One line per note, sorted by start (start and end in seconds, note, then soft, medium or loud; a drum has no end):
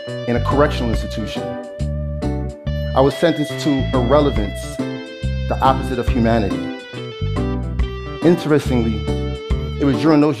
0.00 2.66 D5 medium
0.07 0.24 B2 medium
0.07 closed hi-hat medium
0.37 0.50 G1 loud
0.50 1.28 B1 medium
0.50 0.66 D3 medium
0.50 0.72 B3 medium
0.50 0.69 B3 medium
0.50 0.72 D4 medium
0.50 0.70 D4 medium
0.50 0.73 G4 loud
0.50 0.70 G4 medium
0.50 0.70 B4 medium
0.50 closed hi-hat medium
0.50 tambourine medium
0.50 high woodblock medium
0.77 0.87 E3 medium
0.77 closed hi-hat soft
0.93 kick loud
0.93 cross-stick loud
0.93 closed hi-hat medium
1.20 1.29 D3 medium
1.35 1.52 B2 medium
1.35 1.58 B3 medium
1.35 1.55 B3 medium
1.35 1.58 D4 medium
1.35 1.56 D4 medium
1.35 1.58 G4 medium
1.35 1.56 G4 medium
1.35 1.56 B4 medium
1.35 closed hi-hat medium
1.35 tambourine medium
1.63 1.70 D4 soft
1.63 1.70 G4 soft
1.63 closed hi-hat medium
1.79 2.18 D2 loud
1.79 closed hi-hat medium
2.22 2.47 C2 medium
2.22 2.44 A3 medium
2.22 2.41 A3 medium
2.22 2.44 D4 medium
2.22 2.41 D4 medium
2.22 2.44 F#4 loud
2.22 2.42 F#4 medium
2.22 2.42 A4 loud
2.22 closed hi-hat medium
2.22 tambourine medium
2.49 closed hi-hat soft
2.67 3.04 D2 medium
2.67 3.10 D5 medium
3.12 4.86 E5 loud
3.50 3.66 C3 medium
3.50 crash medium
3.79 3.93 A1 loud
3.93 4.71 B1 medium
3.93 4.10 D3 medium
3.93 4.15 C4 loud
3.93 4.12 C4 medium
3.93 4.15 E4 medium
3.93 4.13 E4 medium
3.93 4.15 A4 loud
3.93 4.13 A4 medium
3.93 4.13 C5 medium
3.93 closed hi-hat medium
3.93 tambourine soft
3.93 high woodblock medium
4.20 4.30 E3 medium
4.20 closed hi-hat soft
4.36 kick loud
4.36 cross-stick loud
4.36 closed hi-hat medium
4.63 4.73 D3 medium
4.79 4.95 C3 medium
4.79 5.01 C4 medium
4.79 4.98 C4 medium
4.79 5.01 E4 medium
4.79 4.98 E4 medium
4.79 5.01 A4 loud
4.79 4.99 A4 medium
4.79 4.99 C5 medium
4.79 5.68 C5 medium
4.79 closed hi-hat medium
4.79 tambourine medium
5.06 5.13 E4 soft
5.06 5.13 A4 soft
5.06 closed hi-hat medium
5.23 5.61 C2 loud
5.23 closed hi-hat medium
5.64 5.90 B1 medium
5.64 5.87 C4 medium
5.64 5.84 C4 medium
5.64 5.87 E4 medium
5.64 5.84 E4 medium
5.64 5.84 G4 medium
5.64 5.87 G4 loud
5.64 5.84 C5 medium
5.64 closed hi-hat medium
5.64 tambourine medium
5.69 6.54 C5 loud
5.92 closed hi-hat medium
6.07 6.46 C2 medium
6.07 6.24 C3 medium
6.07 kick loud
6.07 cross-stick loud
6.07 closed hi-hat loud
6.50 6.67 D3 medium
6.50 6.69 C4 medium
6.50 6.73 C4 medium
6.50 6.73 E4 medium
6.50 6.70 E4 medium
6.50 6.70 G4 loud
6.50 6.73 G4 medium
6.50 6.70 C5 medium
6.50 closed hi-hat medium
6.50 tambourine medium
6.50 high woodblock medium
6.55 6.97 B4 medium
6.79 closed hi-hat medium
6.93 7.10 B2 medium
6.93 closed hi-hat medium
6.98 7.36 A4 loud
7.21 7.35 G1 medium
7.36 8.13 B1 medium
7.36 7.53 D3 medium
7.36 7.58 B3 medium
7.36 7.55 B3 medium
7.36 7.55 D4 medium
7.36 7.58 D4 medium
7.36 7.59 G4 medium
7.36 7.56 G4 medium
7.36 7.56 B4 medium
7.36 closed hi-hat medium
7.36 tambourine soft
7.36 high woodblock medium
7.40 7.51 G4 medium
7.63 7.73 E3 medium
7.63 closed hi-hat soft
7.79 kick loud
7.79 cross-stick loud
7.79 closed hi-hat medium
7.83 8.24 G4 medium
8.06 8.16 D3 medium
8.21 8.38 B2 medium
8.21 8.44 B3 medium
8.21 8.41 B3 medium
8.21 8.44 D4 medium
8.21 8.41 D4 medium
8.21 8.44 G4 loud
8.21 8.42 G4 medium
8.21 8.37 G4 medium
8.21 8.42 B4 medium
8.21 closed hi-hat medium
8.21 tambourine medium
8.49 8.56 D4 soft
8.49 8.56 G4 soft
8.49 closed hi-hat medium
8.65 9.04 D2 medium
8.65 9.92 A4 medium
8.65 closed hi-hat loud
9.07 9.32 C2 medium
9.07 9.26 A3 medium
9.07 9.30 D4 medium
9.07 9.27 D4 loud
9.07 9.30 F#4 medium
9.07 9.27 F#4 medium
9.07 9.30 A4 loud
9.07 9.27 A4 loud
9.07 closed hi-hat medium
9.07 tambourine medium
9.35 closed hi-hat medium
9.50 9.89 D2 medium
9.50 9.67 C3 medium
9.50 kick loud
9.50 cross-stick loud
9.50 closed hi-hat medium
9.93 10.10 D3 medium
9.93 10.12 A3 medium
9.93 10.15 D4 medium
9.93 10.13 D4 medium
9.93 10.15 F#4 medium
9.93 10.13 F#4 loud
9.93 10.16 A4 medium
9.93 10.13 A4 medium
9.93 closed hi-hat medium
9.93 tambourine medium
9.93 high woodblock medium
10.22 closed hi-hat medium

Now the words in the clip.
in a correctional institution. I was sentenced to irrelevance, the opposite of humanity. Interestingly, it was during those